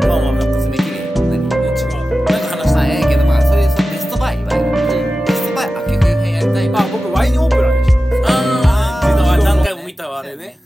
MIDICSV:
0, 0, Header, 1, 4, 480
1, 0, Start_track
1, 0, Tempo, 750000
1, 12, Time_signature, 4, 2, 24, 8
1, 6185, End_track
2, 0, Start_track
2, 0, Title_t, "Felt piano"
2, 0, Program_c, 0, 0
2, 0, Control_c, 0, 64, 127
2, 10, Note_on_c, 0, 74, 93
2, 12, Note_on_c, 0, 60, 56
2, 18, Note_on_c, 0, 55, 51
2, 19, Note_on_c, 0, 71, 60
2, 21, Control_c, 0, 64, 0
2, 143, Control_c, 0, 64, 127
2, 732, Note_off_c, 0, 55, 0
2, 739, Note_on_c, 0, 52, 48
2, 742, Note_on_c, 0, 55, 47
2, 743, Note_on_c, 0, 59, 52
2, 952, Note_off_c, 0, 52, 0
2, 953, Note_off_c, 0, 55, 0
2, 954, Note_off_c, 0, 59, 0
2, 968, Note_on_c, 0, 72, 93
2, 1000, Note_off_c, 0, 74, 0
2, 1326, Note_off_c, 0, 72, 0
2, 1341, Note_off_c, 0, 71, 0
2, 1350, Note_on_c, 0, 71, 79
2, 1448, Note_on_c, 0, 75, 94
2, 1453, Note_off_c, 0, 71, 0
2, 1666, Note_off_c, 0, 60, 0
2, 1700, Note_on_c, 0, 51, 56
2, 1701, Control_c, 0, 64, 0
2, 1705, Note_on_c, 0, 58, 57
2, 1707, Note_on_c, 0, 62, 62
2, 1805, Control_c, 0, 64, 127
2, 1806, Note_off_c, 0, 75, 0
2, 1932, Note_on_c, 0, 74, 95
2, 2032, Note_off_c, 0, 51, 0
2, 2034, Note_off_c, 0, 58, 0
2, 2036, Note_off_c, 0, 62, 0
2, 2887, Note_on_c, 0, 72, 94
2, 2894, Note_on_c, 0, 51, 45
2, 2895, Note_on_c, 0, 58, 44
2, 2900, Note_on_c, 0, 62, 53
2, 2921, Note_off_c, 0, 74, 0
2, 3028, Note_on_c, 0, 74, 91
2, 3035, Note_off_c, 0, 72, 0
2, 3109, Note_off_c, 0, 51, 0
2, 3110, Note_off_c, 0, 58, 0
2, 3112, Note_off_c, 0, 62, 0
2, 3129, Note_on_c, 0, 72, 78
2, 3132, Note_off_c, 0, 74, 0
2, 3371, Note_on_c, 0, 70, 80
2, 3378, Note_off_c, 0, 72, 0
2, 3728, Note_off_c, 0, 70, 0
2, 3852, Note_on_c, 0, 74, 91
2, 3861, Control_c, 0, 64, 0
2, 3972, Control_c, 0, 64, 127
2, 4099, Note_on_c, 0, 60, 52
2, 4102, Note_on_c, 0, 55, 51
2, 4107, Note_on_c, 0, 71, 62
2, 4810, Note_on_c, 0, 72, 96
2, 4841, Note_off_c, 0, 74, 0
2, 5183, Note_off_c, 0, 71, 0
2, 5193, Note_on_c, 0, 71, 79
2, 5204, Note_off_c, 0, 72, 0
2, 5292, Note_off_c, 0, 55, 0
2, 5295, Note_off_c, 0, 71, 0
2, 5296, Note_on_c, 0, 75, 99
2, 5297, Note_on_c, 0, 48, 49
2, 5302, Note_on_c, 0, 55, 42
2, 5302, Note_on_c, 0, 59, 53
2, 5510, Note_off_c, 0, 60, 0
2, 5511, Note_off_c, 0, 48, 0
2, 5513, Note_off_c, 0, 55, 0
2, 5513, Note_off_c, 0, 59, 0
2, 5539, Control_c, 0, 64, 0
2, 5650, Note_off_c, 0, 75, 0
2, 5650, Control_c, 0, 64, 127
2, 5775, Note_on_c, 0, 74, 98
2, 5776, Note_on_c, 0, 51, 56
2, 5781, Note_on_c, 0, 58, 48
2, 5785, Note_on_c, 0, 62, 60
2, 6185, Note_off_c, 0, 51, 0
2, 6185, Note_off_c, 0, 58, 0
2, 6185, Note_off_c, 0, 62, 0
2, 6185, Note_off_c, 0, 74, 0
2, 6185, End_track
3, 0, Start_track
3, 0, Title_t, "Upright bass"
3, 0, Program_c, 1, 32
3, 18, Note_on_c, 1, 33, 99
3, 429, Note_off_c, 1, 33, 0
3, 738, Note_on_c, 1, 35, 82
3, 1429, Note_off_c, 1, 35, 0
3, 1694, Note_on_c, 1, 36, 102
3, 1815, Note_off_c, 1, 36, 0
3, 1933, Note_on_c, 1, 36, 106
3, 2346, Note_off_c, 1, 36, 0
3, 2655, Note_on_c, 1, 34, 83
3, 3348, Note_off_c, 1, 34, 0
3, 3753, Note_on_c, 1, 31, 79
3, 3838, Note_off_c, 1, 31, 0
3, 3853, Note_on_c, 1, 33, 100
3, 4266, Note_off_c, 1, 33, 0
3, 4575, Note_on_c, 1, 35, 94
3, 5268, Note_off_c, 1, 35, 0
3, 5531, Note_on_c, 1, 36, 96
3, 5653, Note_off_c, 1, 36, 0
3, 5771, Note_on_c, 1, 36, 104
3, 6184, Note_off_c, 1, 36, 0
3, 6185, End_track
4, 0, Start_track
4, 0, Title_t, "Drums"
4, 12, Note_on_c, 9, 42, 80
4, 76, Note_off_c, 9, 42, 0
4, 262, Note_on_c, 9, 42, 50
4, 262, Note_on_c, 9, 82, 50
4, 326, Note_off_c, 9, 42, 0
4, 326, Note_off_c, 9, 82, 0
4, 489, Note_on_c, 9, 42, 62
4, 505, Note_on_c, 9, 38, 98
4, 553, Note_off_c, 9, 42, 0
4, 569, Note_off_c, 9, 38, 0
4, 741, Note_on_c, 9, 42, 49
4, 741, Note_on_c, 9, 82, 48
4, 805, Note_off_c, 9, 42, 0
4, 805, Note_off_c, 9, 82, 0
4, 964, Note_on_c, 9, 42, 81
4, 1028, Note_off_c, 9, 42, 0
4, 1216, Note_on_c, 9, 82, 51
4, 1280, Note_off_c, 9, 82, 0
4, 1454, Note_on_c, 9, 42, 56
4, 1469, Note_on_c, 9, 38, 109
4, 1518, Note_off_c, 9, 42, 0
4, 1533, Note_off_c, 9, 38, 0
4, 1684, Note_on_c, 9, 82, 46
4, 1748, Note_off_c, 9, 82, 0
4, 1935, Note_on_c, 9, 42, 84
4, 1999, Note_off_c, 9, 42, 0
4, 2179, Note_on_c, 9, 82, 47
4, 2243, Note_off_c, 9, 82, 0
4, 2409, Note_on_c, 9, 42, 59
4, 2425, Note_on_c, 9, 38, 102
4, 2473, Note_off_c, 9, 42, 0
4, 2489, Note_off_c, 9, 38, 0
4, 2659, Note_on_c, 9, 82, 48
4, 2723, Note_off_c, 9, 82, 0
4, 2882, Note_on_c, 9, 42, 82
4, 2946, Note_off_c, 9, 42, 0
4, 3045, Note_on_c, 9, 38, 34
4, 3109, Note_off_c, 9, 38, 0
4, 3134, Note_on_c, 9, 82, 52
4, 3198, Note_off_c, 9, 82, 0
4, 3370, Note_on_c, 9, 42, 59
4, 3385, Note_on_c, 9, 38, 113
4, 3434, Note_off_c, 9, 42, 0
4, 3449, Note_off_c, 9, 38, 0
4, 3595, Note_on_c, 9, 82, 47
4, 3659, Note_off_c, 9, 82, 0
4, 3850, Note_on_c, 9, 36, 106
4, 3851, Note_on_c, 9, 42, 78
4, 3914, Note_off_c, 9, 36, 0
4, 3915, Note_off_c, 9, 42, 0
4, 4099, Note_on_c, 9, 42, 48
4, 4099, Note_on_c, 9, 82, 50
4, 4163, Note_off_c, 9, 42, 0
4, 4163, Note_off_c, 9, 82, 0
4, 4330, Note_on_c, 9, 42, 61
4, 4347, Note_on_c, 9, 38, 95
4, 4394, Note_off_c, 9, 42, 0
4, 4411, Note_off_c, 9, 38, 0
4, 4582, Note_on_c, 9, 42, 49
4, 4582, Note_on_c, 9, 82, 51
4, 4646, Note_off_c, 9, 42, 0
4, 4646, Note_off_c, 9, 82, 0
4, 4804, Note_on_c, 9, 42, 75
4, 4868, Note_off_c, 9, 42, 0
4, 5045, Note_on_c, 9, 36, 84
4, 5053, Note_on_c, 9, 82, 50
4, 5109, Note_off_c, 9, 36, 0
4, 5117, Note_off_c, 9, 82, 0
4, 5291, Note_on_c, 9, 42, 57
4, 5306, Note_on_c, 9, 38, 110
4, 5355, Note_off_c, 9, 42, 0
4, 5370, Note_off_c, 9, 38, 0
4, 5519, Note_on_c, 9, 82, 45
4, 5530, Note_on_c, 9, 36, 95
4, 5583, Note_off_c, 9, 82, 0
4, 5594, Note_off_c, 9, 36, 0
4, 5772, Note_on_c, 9, 42, 82
4, 5836, Note_off_c, 9, 42, 0
4, 6020, Note_on_c, 9, 42, 50
4, 6020, Note_on_c, 9, 82, 48
4, 6084, Note_off_c, 9, 42, 0
4, 6084, Note_off_c, 9, 82, 0
4, 6185, End_track
0, 0, End_of_file